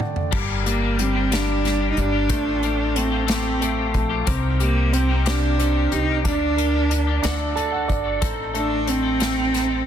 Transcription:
Already playing: A3 F#5 G5
0.00 D3 D5, mid tom
0.16 floor tom
0.31 G1 G2 D3 G3 A#3 D4 G4, kick, crash
0.65 G3 A#3 D4 G4, closed hi-hat
0.81 G3 A#3 D4 G4
0.99 G3 C4, closed hi-hat
1.15 G3 A#3 D4 G4
1.31 G2 D3 G3 A#3 D4 G4, snare, closed hi-hat
1.63 G3 A#3 D4 G4, snare, closed hi-hat
1.80 G3 A#3 D4 G4
1.90 D#4
1.97 G1 G3 D4, closed hi-hat
2.13 G3 A#3 D4 G4
2.29 A1 A3 C4 F4 G4, kick, closed hi-hat
2.62 A3 C4 F4 G4, closed hi-hat
2.78 C4 F4 G4
2.96 A3 C4, closed hi-hat
3.11 C4 F4 G4
3.27 A3 C4 F4 G4, snare, closed hi-hat
3.60 A3 C4 F4 G4, closed hi-hat
3.77 C4 F4 G4
3.94 A#1 A3, kick, closed hi-hat
4.09 C4 F4 G4
4.26 C2 C3 G3 A#3 C4 D#4 G4, kick, closed hi-hat
4.60 G3 A#3 D#4 G4, closed hi-hat
4.76 A#3 D#4 G4
4.93 C4, closed hi-hat
5.09 A#3 D#4 G4
5.25 C3 G3 A#3 D4 G4, snare, closed hi-hat
5.58 G3 A#3 C4 D#4 G4, closed hi-hat
5.75 A#3 D#4 G4
5.92 C2 D#4 G4, closed hi-hat
6.09 A#3 D#4 G4
6.24 D2 D3 G3 A#3 D4 G4, kick, closed hi-hat
6.57 G3 A#3 D4 G4 A#4, closed hi-hat
6.75 A#3 D4 G4
6.90 D4, closed hi-hat
7.07 A#3 D4 G4
7.22 D2 D3 A3 D4 F#4 A4, snare, closed hi-hat
7.55 A3 D4 F#4 A4 A5, closed hi-hat
7.72 D4 F#4 A4 F#5
7.88 G1 D4 D5, kick, closed hi-hat
8.04 D4 F#4 A4
8.21 A1 A3 C4 D#4 A4, kick, closed hi-hat
8.54 A3 C4 D4 D#4 A4, closed hi-hat
8.69 C4 D#4 A4
8.87 C4, closed hi-hat
9.03 C4 D#4 A4
9.20 A3 C4 D#4 A4, snare, closed hi-hat
9.53 A3 C4 D#4 A4, snare, closed hi-hat
9.68 C4 D#4 A4

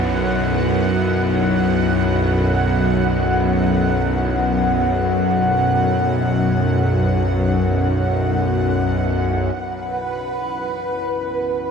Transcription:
Already playing: B1 F#2 C#4 E4 B4 F#5
9.54 B1 F#2 B4

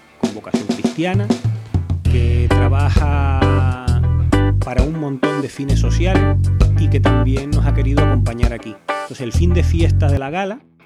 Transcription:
0.23 snare
0.54 snare
0.69 snare
0.84 snare
1.14 mid tom
1.30 snare
1.44 mid tom
1.74 floor tom
1.90 floor tom
2.05 E1, crash
2.50 F#1 D4 G4 B4 D5, closed hi-hat
2.79 closed hi-hat
2.96 E1, kick, cross-stick, closed hi-hat
3.42 F#1 D4 G4 B4 D5, cross-stick, open hi-hat
3.71 closed hi-hat
3.87 E1, closed hi-hat
4.32 G1 D4 G4 B4 D5, closed hi-hat
4.61 muted clean electric guitar stroke, closed hi-hat
4.79 kick, cross-stick, closed hi-hat
5.23 D4 G4 B4 D5, open hi-hat
5.53 closed hi-hat
5.69 A1, closed hi-hat
6.15 F#1 D4 G4 A4 D5, closed hi-hat
6.44 closed hi-hat
6.61 G1, kick, cross-stick, closed hi-hat
7.06 A1 D4 G4 A4 D5, closed hi-hat
7.36 cross-stick, closed hi-hat
7.52 A1, closed hi-hat
7.97 G1 D4 G4 A4 D5, closed hi-hat
8.26 muted clean electric guitar stroke, closed hi-hat
8.43 kick, cross-stick, closed hi-hat
8.88 D4 G4 A4 D5, open hi-hat
9.18 closed hi-hat
9.34 E1, closed hi-hat
9.79 F#1, closed hi-hat
10.09 closed hi-hat

